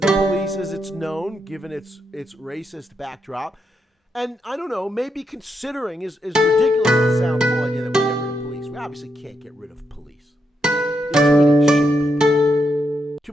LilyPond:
<<
  \new Staff \with { instrumentName = "Guzheng" } { \time 4/4 \tempo 4 = 55 g'2. r4 | r4. a'8 b'8 b'8 g'8. r16 | r4. b'8 d''8 d''8 a'8. r16 | }
  \new Staff \with { instrumentName = "Guzheng" } { \clef bass \time 4/4 <d g>2. r4 | r2 b,2~ | b,4 r4 d2 | }
>>